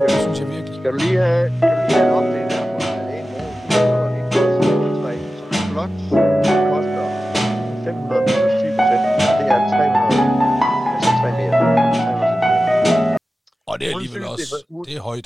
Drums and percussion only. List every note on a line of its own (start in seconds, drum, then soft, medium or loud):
0.08 snare medium
0.08 hi-hat pedal medium
0.98 brush sweep soft
0.98 snare soft
1.89 snare soft
1.89 hi-hat pedal soft
2.49 snare soft
2.80 brush sweep soft
2.80 snare soft
3.39 kick soft
3.70 snare medium
3.70 hi-hat pedal medium
4.31 snare soft
4.61 brush sweep soft
4.61 snare soft
5.52 snare soft
5.52 hi-hat pedal medium
6.43 brush sweep soft
6.43 snare soft
7.34 snare medium
7.34 hi-hat pedal medium
8.27 brush sweep soft
8.27 snare soft
9.19 snare soft
9.19 hi-hat pedal soft
10.10 brush sweep medium
10.10 snare soft
11.02 snare medium
11.02 hi-hat pedal medium
11.93 brush sweep soft
11.93 snare soft
12.85 snare medium
12.85 hi-hat pedal medium